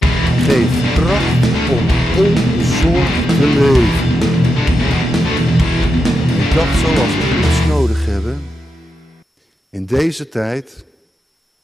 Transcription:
<<
  \new Staff \with { instrumentName = "Analog synth pad" } { \time 4/4 \key e \minor \tempo 4 = 130 <e b e'>1~ | <e b e'>1~ | <e b e'>1~ | <e b e'>1 |
<e b e'>8 r2. r8 | }
  \new Staff \with { instrumentName = "Distorted electric guitar" } { \clef bass \time 4/4 \key e \minor <e, b, e>8 <e, b,>16 <e, b,>16 <e, b,>16 <e, b,>16 <e, b,>16 <g, d>16 <e, b,>16 <fis, cis>16 <e, b,>16 <e, b,>16 <e, b,>16 <d a>16 <e, b,>16 <e, b,>16 | <e, b, e>8 <e, b,>16 <e, b,>16 <e, b,>16 <e, b,>16 <e, b,>16 <g, d>16 <e, b,>16 <fis, cis>16 <e, b,>16 <e, b,>16 <e, b,>16 <d a>16 <e, b,>16 <e, b,>16 | <e, b, e>8 <e, b,>16 <e, b,>16 <e, b,>16 <e, b,>16 <e, b,>16 <g, d>16 <e, b,>16 <fis, cis>16 <e, b,>16 <e, b,>16 <e, b,>16 <d a>16 <e, b,>16 <e, b,>16 | <e, b, e>8 <e, b,>16 <e, b,>16 <e, b,>16 <e, b,>16 <e, b,>16 <g, d>16 <fis, cis fis>8 <e, b,>16 <fis, cis>16 <g, d g>8 <c g>16 <e, b,>16 |
<e, b, e>8 r2. r8 | }
  \new Staff \with { instrumentName = "Distorted electric guitar" } { \clef bass \time 4/4 \key e \minor <e, b, e>8 <e, b,>16 <e, b,>16 <e, b,>16 <e, b,>16 <e, b,>16 <g, d>16 <e, b,>16 <fis, cis>16 <e, b,>16 <e, b,>16 <e, b,>16 <d a>16 <e, b,>16 <e, b,>16 | <e, b, e>8 <e, b,>16 <e, b,>16 <e, b,>16 <e, b,>16 <e, b,>16 <g, d>16 <e, b,>16 <fis, cis>16 <e, b,>16 <e, b,>16 <e, b,>16 <d a>16 <e, b,>16 <e, b,>16 | <e, b, e>8 <e, b,>16 <e, b,>16 <e, b,>16 <e, b,>16 <e, b,>16 <g, d>16 <e, b,>16 <fis, cis>16 <e, b,>16 <e, b,>16 <e, b,>16 <d a>16 <e, b,>16 <e, b,>16 | <e, b, e>8 <e, b,>16 <e, b,>16 <e, b,>16 <e, b,>16 <e, b,>16 <g, d>16 <fis, cis fis>8 <e, b,>16 <fis, cis>16 <g, d g>8 <c g>16 <e, b,>16 |
<e, b, e>8 r2. r8 | }
  \new Staff \with { instrumentName = "Distorted electric guitar" } { \clef bass \time 4/4 \key e \minor <e, b, e>8 <e, b,>16 <e, b,>16 <e, b,>16 <e, b,>16 <e, b,>16 <g, d>16 <e, b,>16 <fis, cis>16 <e, b,>16 <e, b,>16 <e, b,>16 <d a>16 <e, b,>16 <e, b,>16 | <e, b, e>8 <e, b,>16 <e, b,>16 <e, b,>16 <e, b,>16 <e, b,>16 <g, d>16 <e, b,>16 <fis, cis>16 <e, b,>16 <e, b,>16 <e, b,>16 <d a>16 <e, b,>16 <e, b,>16 | <e, b, e>8 <e, b,>16 <e, b,>16 <e, b,>16 <e, b,>16 <e, b,>16 <g, d>16 <e, b,>16 <fis, cis>16 <e, b,>16 <e, b,>16 <e, b,>16 <d a>16 <e, b,>16 <e, b,>16 | <e, b, e>8 <e, b,>16 <e, b,>16 <e, b,>16 <e, b,>16 <e, b,>16 <g, d>16 <fis, cis fis>8 <e, b,>16 <fis, cis>16 <g, d g>8 <c g>16 <e, b,>16 |
<e, b, e>8 r2. r8 | }
  \new Staff \with { instrumentName = "Picked electric bass" } { \clef bass \time 4/4 \key e \minor e,,8 e,,16 e,,16 e,,16 e,,16 e,,16 g,,16 e,,16 fis,,16 e,,16 e,,16 e,,16 d,16 e,,16 e,,16 | e,,8 e,,16 e,,16 e,,16 e,,16 e,,16 g,,16 e,,16 fis,,16 e,,16 e,,16 e,,16 d,16 e,,16 e,,16 | e,,8 e,,16 e,,16 e,,16 e,,16 e,,16 g,,16 e,,16 fis,,16 e,,16 e,,16 e,,16 d,16 e,,16 e,,16 | e,,8 e,,16 e,,16 e,,16 e,,16 e,,16 g,,16 fis,,8 e,,16 fis,,16 g,,8 c,16 e,,16 |
e,,8 r2. r8 | }
  \new DrumStaff \with { instrumentName = "Drums" } \drummode { \time 4/4 <cymc bd>8 cymc8 <cymc sn>8 cymc8 <cymc bd>8 cymc8 <cymc sn>8 cymc8 | <cymc bd>8 cymc8 <cymc sn>8 cymc16 sn16 <cymc bd>8 cymc8 <cymc sn>8 cymc8 | <cymc bd>8 cymc8 <cymc sn>8 cymc8 <cymc bd>8 cymc8 <cymc sn>8 cymc8 | <cymc bd>8 <cymc bd>8 <cymc sn>8 cymc8 <cymc bd>8 <cymc bd>8 <cymc sn>8 sn16 tomfh16 |
<hho sn tomfh>4 r4 r4 r4 | }
>>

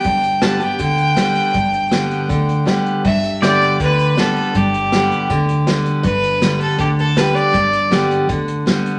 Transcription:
<<
  \new Staff \with { instrumentName = "Pedal steel guitar" } { \time 4/4 \key g \major \tempo 4 = 160 r1 | r1 | r4 <d'' g''>2.~ | <d'' g''>1~ |
<d'' g''>1~ | <d'' g''>1 | }
  \new Staff \with { instrumentName = "Fiddle" } { \time 4/4 \key g \major g''4 a''8 g''2~ g''8~ | g''2. r4 | e''4 d''4 b'4 a'4 | g'2. r4 |
b'4. a'8 g'8 a'8 b'8 d''8~ | d''4. r2 r8 | }
  \new Staff \with { instrumentName = "Steel-string acoustic guitar" } { \clef bass \time 4/4 \key g \major << { r4 <d g b g'>8 <b g'>8 r4 <d g b g'>4 | r4 <d g b g'>4 r4 <d g b g'>4 | r4 <d g b g'>4 r4 <d g b g'>4 | r4 <d g b g'>4 r4 <d g b g'>4 |
r4 <d g b g'>4 r4 <d g b g'>4 | r4 <d g b g'>4 r4 <d g b g'>4 | } \\ { g,2 d2 | g,2 d2 | g,2 d2 | g,2 d2 |
g,2 d2 | g,2 d2 | } >> }
  \new Staff \with { instrumentName = "Upright bass" } { \clef bass \time 4/4 \key g \major g,,2 d,2 | g,,2 d,2 | g,,2 d,2 | g,,2 d,2 |
g,,2 d,2 | g,,2 d,2 | }
  \new DrumStaff \with { instrumentName = "Drums" } \drummode { \time 4/4 <hh bd>8 hh8 <hh sn>8 hh8 <hh bd>8 hh8 <hh sn>8 hh8 | <hh bd>8 hh8 <hh sn>8 hh8 <hh bd>8 hh8 <hh sn>8 hh8 | <hh bd>8 hh8 <hh sn>8 hh8 <hh bd>8 hh8 <hh sn>8 hh8 | <hh bd>8 hh8 <hh sn>8 hh8 <hh bd>8 hh8 <hh sn>8 hh8 |
<hh bd>8 hh8 <hh sn>8 hh8 <hh bd>8 hh8 <hh sn>8 hh8 | <hh bd>8 hh8 <hh sn>8 hh8 <hh bd>8 hh8 <hh sn>8 hh8 | }
>>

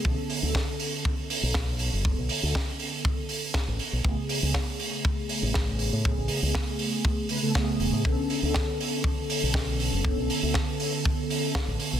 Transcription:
<<
  \new Staff \with { instrumentName = "Analog polysynth" } { \time 4/4 \key b \dorian \tempo 4 = 120 <d b cis' a'>8. <d b cis' a'>2.~ <d b cis' a'>16 | <d b cis' a'>8. <d b cis' a'>2.~ <d b cis' a'>16 | <cis a b gis'>8. <cis a b gis'>2.~ <cis a b gis'>16 | <cis a b gis'>8. <cis a b gis'>4.~ <cis a b gis'>16 <cis a b b'>16 <cis a b a'>16 <cis a b gis'>4 |
<d b cis' a'>8. <d b cis' a'>2.~ <d b cis' a'>16 | <d b cis' a'>8. <d b cis' a'>2.~ <d b cis' a'>16 | }
  \new Staff \with { instrumentName = "Fingered electric bass" } { \clef bass \time 4/4 \key b \dorian b,,16 r8 d,16 r4. r16 b,,4 fis,,16~ | fis,,16 b,,16 r16 d,16 r2 r16 a,,16 r16 b,,16 | a,,16 r8 cis,16 r4. r16 a,,4 a,16~ | a,16 a,,16 r16 cis,16 r2 r8 e,,16 a,16 |
b,,16 r8 d,16 r4. r16 b,,4 fis,,16~ | fis,,16 b,,16 r16 d,16 r2 r16 a,,16 r16 b,,16 | }
  \new DrumStaff \with { instrumentName = "Drums" } \drummode { \time 4/4 bd8 hho8 <bd sn>8 hho8 bd8 hho8 <bd sn>8 hho8 | bd8 hho8 <bd sn>8 hho8 bd8 hho8 <bd sn>8 hho8 | bd8 hho8 <bd sn>8 hho8 bd8 hho8 <bd sn>8 hho8 | bd8 hho8 <bd sn>8 hho8 bd8 hho8 <bd sn>8 hho8 |
bd8 hho8 <bd sn>8 hho8 bd8 hho8 <bd sn>8 hho8 | bd8 hho8 <bd sn>8 hho8 bd8 hho8 <bd sn>8 hho8 | }
>>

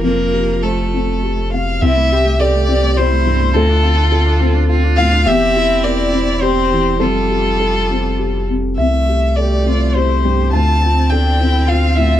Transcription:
<<
  \new Staff \with { instrumentName = "Violin" } { \time 3/4 \key c \major \tempo 4 = 104 bes'4 a'4. f''8 | e''4 d''4 c''4 | a'2 r8 f''8 | e''4 d''4 c''4 |
a'2~ a'8 r8 | e''4 d''4 c''4 | a''4 g''4 f''8 e''8 | }
  \new Staff \with { instrumentName = "Felt piano" } { \time 3/4 \key c \major << { r2 r8 f''8 | e''4 d''4 c''4 | a'2 r8 f''8 | e''4 d''4 c''4 |
a'2~ a'8 r8 | e''4 d''4 c''4 | a''4 g''4 f''8 e''8 | } \\ { f,8 g'8 c''8 c'8 g'8 c8 | c,8 g'8 a'8 c'8 g'8 g,8 | d,8 f'8 a'8 c'8 f'8 a,8 | e,8 g'8 bes'8 c'8 g'8 e8 |
f,8 g'8 a'8 c'8 g'8 c8 | c,8 g'8 a'8 c'8 g'8 g,8 | d,8 f'8 a'8 c'8 f'8 a,8 | } >> }
  \new Staff \with { instrumentName = "Cello" } { \time 3/4 \key c \major bes4 a4. r8 | e'8 g'8 g'4 e'4 | f'2 f'4 | g'8 e'4. g'4 |
f'2~ f'8 r8 | r4 g'8 f'8 e'8 g'8 | f'8 c'8 d'8 e'8 f'4 | }
  \new Staff \with { instrumentName = "Viola" } { \time 3/4 \key c \major f2~ f8 r8 | c'16 a16 c'16 a16 c'16 a16 c'16 a16 c'16 a16 c'16 a16 | c'16 d'16 c'16 d'16 c'16 d'16 c'16 d'16 c'16 d'16 c'16 d'16 | c'2 c'4 |
g2~ g8. r16 | a2. | c'2. | }
  \new Staff \with { instrumentName = "Sub bass" } { \clef bass \time 3/4 \key c \major f,,2. | c,2. | d,2. | e,,2. |
f,,2. | c,2. | d,2. | }
>>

